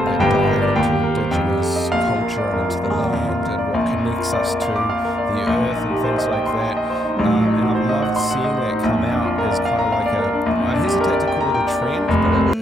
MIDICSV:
0, 0, Header, 1, 2, 480
1, 0, Start_track
1, 0, Key_signature, -2, "major"
1, 0, Tempo, 552486
1, 187, Time_signature, 3, 2, 24, 8
1, 1154, Tempo, 606061
1, 3074, Tempo, 571429
1, 5954, Tempo, 544465
1, 10673, End_track
2, 0, Start_track
2, 0, Title_t, "Grand piano"
2, 0, Program_c, 0, 0
2, 0, Control_c, 0, 64, 127
2, 0, Note_on_c, 0, 29, 90
2, 0, Note_on_c, 0, 41, 97
2, 0, Note_on_c, 0, 46, 59
2, 0, Note_on_c, 0, 48, 56
2, 0, Note_on_c, 0, 60, 68
2, 0, Note_on_c, 0, 69, 70
2, 0, Note_on_c, 0, 72, 74
2, 0, Note_on_c, 0, 77, 58
2, 0, Note_on_c, 0, 81, 68
2, 60, Note_off_c, 0, 77, 0
2, 60, Note_on_c, 0, 77, 67
2, 92, Note_off_c, 0, 48, 0
2, 136, Note_off_c, 0, 72, 0
2, 151, Note_off_c, 0, 29, 0
2, 153, Note_off_c, 0, 41, 0
2, 165, Note_on_c, 0, 31, 83
2, 176, Note_on_c, 0, 79, 100
2, 177, Note_on_c, 0, 43, 96
2, 181, Note_off_c, 0, 77, 0
2, 183, Note_off_c, 0, 60, 0
2, 200, Control_c, 0, 64, 0
2, 203, Note_off_c, 0, 46, 0
2, 204, Note_off_c, 0, 81, 0
2, 208, Note_off_c, 0, 69, 0
2, 292, Note_on_c, 0, 67, 59
2, 341, Control_c, 0, 64, 127
2, 370, Note_off_c, 0, 79, 0
2, 423, Note_on_c, 0, 70, 71
2, 490, Note_off_c, 0, 67, 0
2, 536, Note_on_c, 0, 74, 76
2, 617, Note_off_c, 0, 70, 0
2, 640, Note_off_c, 0, 31, 0
2, 646, Note_off_c, 0, 43, 0
2, 658, Note_on_c, 0, 79, 92
2, 660, Note_on_c, 0, 39, 90
2, 661, Note_off_c, 0, 74, 0
2, 679, Control_c, 0, 64, 0
2, 783, Note_on_c, 0, 67, 66
2, 840, Control_c, 0, 64, 127
2, 856, Note_off_c, 0, 79, 0
2, 897, Note_on_c, 0, 70, 65
2, 979, Note_off_c, 0, 67, 0
2, 1018, Note_on_c, 0, 72, 56
2, 1099, Note_off_c, 0, 70, 0
2, 1137, Note_off_c, 0, 39, 0
2, 1140, Note_on_c, 0, 79, 75
2, 1141, Note_on_c, 0, 41, 79
2, 1148, Note_off_c, 0, 72, 0
2, 1167, Control_c, 0, 64, 0
2, 1258, Note_on_c, 0, 67, 61
2, 1329, Control_c, 0, 64, 127
2, 1335, Note_off_c, 0, 79, 0
2, 1377, Note_on_c, 0, 69, 61
2, 1456, Note_off_c, 0, 67, 0
2, 1495, Note_on_c, 0, 75, 61
2, 1578, Note_off_c, 0, 69, 0
2, 1612, Note_off_c, 0, 41, 0
2, 1620, Note_on_c, 0, 77, 97
2, 1622, Note_on_c, 0, 34, 74
2, 1625, Note_off_c, 0, 75, 0
2, 1647, Control_c, 0, 64, 0
2, 1743, Note_on_c, 0, 65, 60
2, 1774, Control_c, 0, 64, 127
2, 1821, Note_off_c, 0, 77, 0
2, 1859, Note_on_c, 0, 70, 59
2, 1941, Note_off_c, 0, 65, 0
2, 1984, Note_on_c, 0, 74, 64
2, 2057, Note_off_c, 0, 70, 0
2, 2107, Note_on_c, 0, 41, 60
2, 2110, Note_on_c, 0, 70, 73
2, 2179, Note_off_c, 0, 74, 0
2, 2230, Note_on_c, 0, 65, 56
2, 2301, Note_off_c, 0, 70, 0
2, 2351, Note_on_c, 0, 70, 61
2, 2354, Note_on_c, 0, 39, 49
2, 2420, Note_off_c, 0, 65, 0
2, 2467, Note_on_c, 0, 74, 50
2, 2489, Note_off_c, 0, 41, 0
2, 2540, Note_off_c, 0, 70, 0
2, 2583, Note_on_c, 0, 41, 56
2, 2584, Note_on_c, 0, 77, 58
2, 2590, Note_off_c, 0, 39, 0
2, 2658, Note_off_c, 0, 74, 0
2, 2703, Note_on_c, 0, 65, 64
2, 2780, Note_off_c, 0, 77, 0
2, 2821, Note_on_c, 0, 58, 53
2, 2822, Note_on_c, 0, 70, 56
2, 2903, Note_off_c, 0, 65, 0
2, 2941, Note_on_c, 0, 74, 60
2, 2976, Note_off_c, 0, 41, 0
2, 3022, Note_off_c, 0, 70, 0
2, 3037, Note_off_c, 0, 34, 0
2, 3064, Note_on_c, 0, 34, 92
2, 3068, Note_off_c, 0, 74, 0
2, 3070, Note_off_c, 0, 58, 0
2, 3093, Control_c, 0, 64, 0
2, 3199, Note_on_c, 0, 41, 55
2, 3241, Control_c, 0, 64, 127
2, 3323, Note_on_c, 0, 58, 64
2, 3396, Note_off_c, 0, 41, 0
2, 3438, Note_on_c, 0, 65, 63
2, 3517, Note_off_c, 0, 58, 0
2, 3556, Note_on_c, 0, 74, 77
2, 3633, Note_off_c, 0, 65, 0
2, 3680, Note_on_c, 0, 70, 63
2, 3751, Note_off_c, 0, 74, 0
2, 3802, Note_on_c, 0, 77, 76
2, 3872, Note_off_c, 0, 70, 0
2, 3918, Note_on_c, 0, 86, 78
2, 3991, Note_off_c, 0, 77, 0
2, 4034, Note_on_c, 0, 77, 73
2, 4108, Note_off_c, 0, 86, 0
2, 4161, Note_on_c, 0, 70, 68
2, 4225, Note_off_c, 0, 77, 0
2, 4275, Note_on_c, 0, 74, 70
2, 4349, Note_off_c, 0, 70, 0
2, 4395, Note_on_c, 0, 58, 63
2, 4466, Note_off_c, 0, 74, 0
2, 4475, Note_off_c, 0, 34, 0
2, 4513, Note_on_c, 0, 34, 93
2, 4514, Note_off_c, 0, 58, 0
2, 4529, Control_c, 0, 64, 0
2, 4640, Note_on_c, 0, 46, 57
2, 4655, Control_c, 0, 64, 127
2, 4761, Note_on_c, 0, 63, 63
2, 4830, Note_off_c, 0, 46, 0
2, 4881, Note_on_c, 0, 67, 59
2, 4951, Note_off_c, 0, 63, 0
2, 4994, Note_on_c, 0, 72, 73
2, 5071, Note_off_c, 0, 67, 0
2, 5114, Note_on_c, 0, 75, 68
2, 5189, Note_off_c, 0, 72, 0
2, 5236, Note_on_c, 0, 79, 78
2, 5309, Note_off_c, 0, 75, 0
2, 5352, Note_on_c, 0, 84, 76
2, 5431, Note_off_c, 0, 79, 0
2, 5472, Note_on_c, 0, 79, 68
2, 5549, Note_off_c, 0, 84, 0
2, 5605, Note_on_c, 0, 75, 71
2, 5668, Note_off_c, 0, 79, 0
2, 5717, Note_on_c, 0, 72, 66
2, 5792, Note_off_c, 0, 75, 0
2, 5844, Note_on_c, 0, 63, 58
2, 5906, Note_off_c, 0, 72, 0
2, 5920, Note_off_c, 0, 34, 0
2, 5958, Note_off_c, 0, 63, 0
2, 5961, Note_on_c, 0, 33, 87
2, 5970, Control_c, 0, 64, 0
2, 6082, Note_on_c, 0, 45, 57
2, 6132, Control_c, 0, 64, 127
2, 6211, Note_on_c, 0, 63, 61
2, 6277, Note_off_c, 0, 45, 0
2, 6334, Note_on_c, 0, 66, 65
2, 6403, Note_off_c, 0, 63, 0
2, 6454, Note_on_c, 0, 72, 74
2, 6526, Note_off_c, 0, 66, 0
2, 6580, Note_on_c, 0, 75, 74
2, 6647, Note_off_c, 0, 72, 0
2, 6696, Note_on_c, 0, 78, 74
2, 6770, Note_off_c, 0, 75, 0
2, 6817, Note_on_c, 0, 84, 89
2, 6888, Note_off_c, 0, 78, 0
2, 6946, Note_on_c, 0, 78, 71
2, 7008, Note_off_c, 0, 84, 0
2, 7065, Note_on_c, 0, 75, 74
2, 7132, Note_off_c, 0, 78, 0
2, 7184, Note_on_c, 0, 72, 67
2, 7252, Note_off_c, 0, 75, 0
2, 7296, Note_on_c, 0, 63, 66
2, 7372, Note_off_c, 0, 72, 0
2, 7383, Note_off_c, 0, 33, 0
2, 7412, Note_on_c, 0, 34, 92
2, 7416, Note_off_c, 0, 63, 0
2, 7431, Control_c, 0, 64, 0
2, 7534, Note_on_c, 0, 41, 57
2, 7587, Control_c, 0, 64, 127
2, 7658, Note_on_c, 0, 62, 65
2, 7728, Note_off_c, 0, 41, 0
2, 7775, Note_on_c, 0, 65, 73
2, 7849, Note_off_c, 0, 62, 0
2, 7896, Note_on_c, 0, 70, 84
2, 7966, Note_off_c, 0, 65, 0
2, 8014, Note_on_c, 0, 74, 68
2, 8085, Note_off_c, 0, 70, 0
2, 8134, Note_on_c, 0, 77, 75
2, 8203, Note_off_c, 0, 74, 0
2, 8251, Note_on_c, 0, 82, 85
2, 8322, Note_off_c, 0, 77, 0
2, 8372, Note_on_c, 0, 77, 75
2, 8441, Note_off_c, 0, 82, 0
2, 8489, Note_on_c, 0, 74, 75
2, 8561, Note_off_c, 0, 77, 0
2, 8606, Note_on_c, 0, 70, 76
2, 8679, Note_off_c, 0, 74, 0
2, 8734, Note_on_c, 0, 62, 64
2, 8796, Note_off_c, 0, 70, 0
2, 8807, Note_off_c, 0, 34, 0
2, 8846, Note_on_c, 0, 34, 96
2, 8848, Note_off_c, 0, 62, 0
2, 8857, Control_c, 0, 64, 0
2, 8966, Note_on_c, 0, 41, 64
2, 9003, Control_c, 0, 64, 127
2, 9089, Note_on_c, 0, 62, 80
2, 9154, Note_off_c, 0, 41, 0
2, 9208, Note_on_c, 0, 67, 81
2, 9275, Note_off_c, 0, 62, 0
2, 9326, Note_on_c, 0, 70, 82
2, 9394, Note_off_c, 0, 67, 0
2, 9434, Note_on_c, 0, 74, 77
2, 9513, Note_off_c, 0, 70, 0
2, 9563, Note_on_c, 0, 79, 84
2, 9626, Note_off_c, 0, 74, 0
2, 9678, Note_on_c, 0, 82, 86
2, 9751, Note_off_c, 0, 79, 0
2, 9801, Note_on_c, 0, 79, 84
2, 9869, Note_off_c, 0, 82, 0
2, 9913, Note_on_c, 0, 74, 72
2, 9992, Note_off_c, 0, 79, 0
2, 10043, Note_on_c, 0, 70, 76
2, 10109, Note_off_c, 0, 74, 0
2, 10161, Note_on_c, 0, 62, 70
2, 10235, Note_off_c, 0, 70, 0
2, 10247, Note_off_c, 0, 34, 0
2, 10275, Note_on_c, 0, 29, 106
2, 10281, Note_off_c, 0, 62, 0
2, 10297, Control_c, 0, 64, 0
2, 10403, Note_on_c, 0, 36, 68
2, 10451, Control_c, 0, 64, 127
2, 10515, Note_on_c, 0, 60, 78
2, 10590, Note_off_c, 0, 36, 0
2, 10630, Note_on_c, 0, 65, 70
2, 10673, Note_off_c, 0, 29, 0
2, 10673, Note_off_c, 0, 60, 0
2, 10673, Note_off_c, 0, 65, 0
2, 10673, End_track
0, 0, End_of_file